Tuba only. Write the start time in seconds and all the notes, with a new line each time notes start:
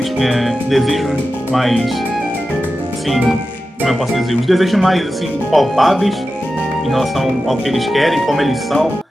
0.16 C2
0.60 F2
1.32 C2
1.62 C2
1.76 A#1
2.49 F2
2.93 D#2
3.22 D#2
3.80 A#1
4.09 A#1
4.82 A#1
5.26 G#1
5.98 C2
6.27 C#2
6.42 D#2
7.14 A#1
7.58 A#1
8.31 D#2
8.60 A#1
8.75 G#1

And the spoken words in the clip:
é, desejos mais. Assim. Como eu posso dizer? Os desejos mais assim, palpáveis em relação ao que eles querem, como eles são.